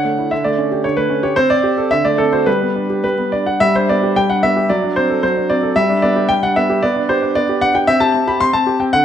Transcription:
0.00 0.30 D3 medium
0.00 0.13 D4 soft
0.00 0.31 F#5 medium
0.05 0.26 A3 soft
0.18 0.32 E4 soft
0.31 0.83 D3 medium
0.31 0.45 E5 medium
0.44 0.66 A3 soft
0.44 0.84 D5 medium
0.58 0.79 C#4 medium
0.72 0.92 G4 soft
0.84 1.36 D3 medium
0.84 0.97 C#5 medium
0.97 1.18 A3 medium
0.97 1.23 B4 medium
1.10 1.31 C#4 medium
1.23 1.37 G4 medium
1.23 1.37 C#5 medium
1.36 1.49 C4 medium
1.36 1.50 C5 loud
1.50 1.72 C4 medium
1.50 1.91 D5 loud
1.63 1.85 G4 medium
1.78 1.91 A4 medium
1.91 2.46 D3 medium
1.91 2.05 E5 loud
2.05 2.27 A3 medium
2.05 2.19 D5 medium
2.18 2.41 C4 medium
2.18 2.33 A4 medium
2.33 2.47 F#4 soft
2.33 2.47 C5 medium
2.46 3.02 G3 medium
2.46 3.02 B4 medium
2.61 2.84 B3 soft
2.76 2.98 D4 medium
2.90 3.13 G4 soft
3.04 3.59 G3 medium
3.04 3.33 B4 medium
3.18 3.41 B3 soft
3.32 3.56 D4 medium
3.32 3.47 D5 medium
3.46 3.61 G4 soft
3.46 3.61 F#5 medium
3.60 4.15 G3 medium
3.60 3.75 E5 loud
3.75 3.97 D4 medium
3.75 3.89 C5 medium
3.89 4.11 B3 medium
3.89 4.16 D5 medium
4.03 4.24 G4 medium
4.16 4.68 G3 medium
4.16 4.29 G5 loud
4.30 4.51 D4 medium
4.30 4.43 F#5 medium
4.43 4.64 B3 medium
4.43 4.69 E5 loud
4.56 4.69 G4 medium
4.70 5.22 F#3 medium
4.70 4.96 D5 medium
4.83 5.04 D4 medium
4.96 5.18 C4 medium
4.96 5.21 C5 medium
5.10 5.31 A4 medium
5.23 5.75 F#3 medium
5.23 5.50 C5 medium
5.37 5.58 D4 medium
5.50 5.71 C4 medium
5.50 5.76 D5 medium
5.63 5.76 A4 medium
5.76 6.28 G3 medium
5.76 6.02 E5 loud
5.89 6.10 D4 medium
6.02 6.24 B3 medium
6.02 6.29 D5 medium
6.16 6.37 G4 medium
6.29 6.80 G3 medium
6.29 6.42 G5 loud
6.43 6.64 D4 medium
6.43 6.56 F#5 medium
6.56 6.77 B3 medium
6.56 6.82 E5 loud
6.70 6.82 G4 medium
6.83 7.34 B3 medium
6.83 7.08 D5 medium
6.96 7.17 D4 medium
7.09 7.30 G4 medium
7.09 7.35 C5 medium
7.22 7.43 D4 medium
7.35 7.86 B3 medium
7.35 7.61 D5 loud
7.49 7.69 G4 medium
7.61 7.82 D4 medium
7.61 7.74 F#5 loud
7.75 7.87 G4 medium
7.75 7.87 G5 medium
7.87 8.13 C4 medium
7.87 8.00 E5 loud
8.00 8.21 G4 medium
8.00 8.27 A5 loud
8.14 8.35 C4 medium
8.27 8.48 G4 medium
8.27 8.40 B5 medium
8.40 8.52 C4 medium
8.40 8.53 C6 loud
8.53 8.75 C4 medium
8.53 8.80 A5 loud
8.67 8.88 G4 medium
8.80 8.93 C4 medium
8.80 8.93 G5 medium
8.93 9.05 D3 medium
8.93 9.05 F#5 loud

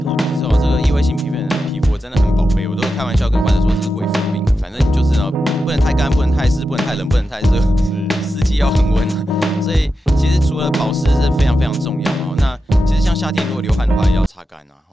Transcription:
0.04 0.48 C#3 medium
0.04 0.49 E3 medium
0.04 0.49 B3 medium
0.04 0.50 D#4 medium
0.19 cross-stick medium
0.19 snare loud
0.19 closed hi-hat medium
0.51 0.76 B1 medium
0.51 1.89 C#3 medium
0.51 1.89 E3 medium
0.51 1.90 B3 medium
0.51 1.90 D#4 loud
0.51 kick medium
0.51 shaker medium
0.84 1.09 C#2 loud
0.84 kick loud
0.84 closed hi-hat medium
1.18 shaker medium
1.50 cross-stick medium
1.50 snare loud
1.50 closed hi-hat medium
1.83 kick medium
1.83 snare soft
1.83 shaker medium
2.14 2.56 F1 loud
2.14 3.23 G#2 medium
2.14 3.23 F3 medium
2.14 3.24 G3 medium
2.14 3.24 D#4 loud
2.14 kick loud
2.14 closed hi-hat medium
2.50 shaker medium
2.83 cross-stick medium
2.83 snare loud
2.83 closed hi-hat medium
3.14 3.40 G#1 loud
3.14 kick medium
3.14 shaker medium
3.32 3.94 G#2 loud
3.32 3.94 F3 medium
3.32 3.94 G3 medium
3.32 3.95 D#4 loud
3.48 3.73 F1 loud
3.48 kick loud
3.48 closed hi-hat medium
3.69 snare soft
3.82 shaker medium
4.00 4.44 G#2 medium
4.00 4.44 F3 medium
4.00 4.45 G3 medium
4.00 4.45 D#4 loud
4.14 cross-stick medium
4.14 snare loud
4.14 closed hi-hat medium
4.47 4.62 G#1 loud
4.47 kick medium
4.47 shaker medium
4.79 5.20 C#2 loud
4.79 5.27 C#3 loud
4.79 5.28 E3 medium
4.79 5.28 B3 medium
4.79 5.29 D#4 loud
4.79 kick loud
4.79 closed hi-hat medium
5.14 closed hi-hat medium
5.14 shaker medium
5.32 5.76 C#3 medium
5.32 5.76 E3 medium
5.32 5.77 B3 medium
5.32 5.77 D#4 medium
5.47 cross-stick medium
5.47 snare loud
5.47 closed hi-hat medium
5.78 6.04 B1 medium
5.78 7.16 C#3 medium
5.78 7.17 E3 medium
5.78 7.17 B3 medium
5.78 7.18 D#4 loud
5.78 kick medium
5.78 closed hi-hat medium
5.78 shaker medium
6.12 6.37 C#2 loud
6.12 kick loud
6.12 closed hi-hat medium
6.44 kick loud
6.44 shaker medium
6.78 cross-stick medium
6.78 snare loud
6.78 closed hi-hat medium
7.11 kick medium
7.11 snare soft
7.11 shaker medium
7.41 7.84 F1 loud
7.41 8.50 G#2 medium
7.41 8.51 F3 medium
7.41 8.51 G3 medium
7.41 8.52 D#4 loud
7.41 kick loud
7.41 closed hi-hat medium
7.78 shaker medium
8.10 cross-stick medium
8.10 snare loud
8.10 closed hi-hat medium
8.42 8.67 G#1 loud
8.42 kick medium
8.42 shaker medium
8.60 9.21 G#2 medium
8.60 9.21 F3 medium
8.60 9.22 G3 medium
8.60 9.22 D#4 loud
8.75 9.01 F1 loud
8.75 kick loud
8.75 closed hi-hat loud
8.96 snare soft
9.10 shaker medium
9.27 9.71 G#2 medium
9.27 9.72 F3 medium
9.27 9.72 G3 medium
9.27 9.73 D#4 loud
9.42 cross-stick medium
9.42 snare loud
9.42 closed hi-hat medium
9.75 9.90 G#1 medium
9.75 kick medium
9.75 shaker medium
10.06 10.48 C#2 loud
10.06 10.55 C#3 loud
10.06 10.55 E3 medium
10.06 10.56 B3 medium
10.06 10.56 D#4 loud
10.06 kick loud
10.06 closed hi-hat medium
10.41 shaker medium
10.60 11.03 C#3 medium
10.60 11.04 E3 medium
10.60 11.04 B3 medium
10.60 11.05 D#4 loud
10.74 cross-stick medium
10.74 snare loud
10.74 closed hi-hat medium
11.06 11.31 B1 medium
11.06 12.44 C#3 medium
11.06 12.44 E3 medium
11.06 12.44 B3 medium
11.06 12.45 D#4 loud
11.06 kick medium
11.06 shaker medium
11.39 11.64 C#2 loud
11.39 kick loud
11.39 closed hi-hat medium
11.73 shaker medium
12.05 cross-stick medium
12.05 snare loud
12.05 closed hi-hat medium
12.38 kick medium
12.38 snare soft
12.38 shaker medium
12.69 13.12 F1 loud
12.69 13.78 G#2 medium
12.69 13.78 F3 medium
12.69 13.79 G3 medium
12.69 13.79 D#4 loud
12.69 kick loud
12.69 closed hi-hat medium
13.05 shaker medium
13.38 cross-stick medium
13.38 snare loud
13.38 closed hi-hat medium
13.69 13.95 G#1 loud
13.69 kick medium
13.69 shaker medium
13.87 14.26 G#2 medium
13.87 14.26 F3 medium
13.87 14.26 G3 medium
13.87 14.26 D#4 loud
14.03 14.26 F1 loud
14.03 kick loud
14.03 closed hi-hat loud

